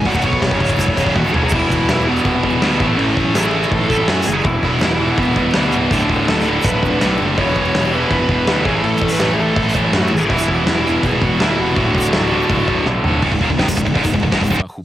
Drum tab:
CC |x-x-x-x-x-x-----|x---x---x---x---|x---x---x---x---|x---x---x---x---|
SD |----o-----------|----o-------o---|----o-------o---|----o-------o---|
T1 |------------o---|----------------|----------------|----------------|
FT |--------------o-|----------------|----------------|----------------|
BD |ooooooooooooo---|o-o-----o-o---o-|--o-----o-o-----|o-o-----o-o-----|

CC |x---x---x---x---|x---x---x---x---|x---x---x---x---|x---x---x---x---|
SD |----o-------o---|----o-------o---|----o-------o---|----o-------o---|
T1 |----------------|----------------|----------------|----------------|
FT |----------------|----------------|----------------|----------------|
BD |o-o-----o-o-----|o-o-----o-o---o-|--o-----o-o-----|o-o-----o-o-----|

CC |x---x---x-------|x-x-x-x-x-x-x-x-|
SD |----o-------o---|----o-------o---|
T1 |----------------|----------------|
FT |--------------o-|----------------|
BD |o-o-----o-o-----|oooooooooooooooo|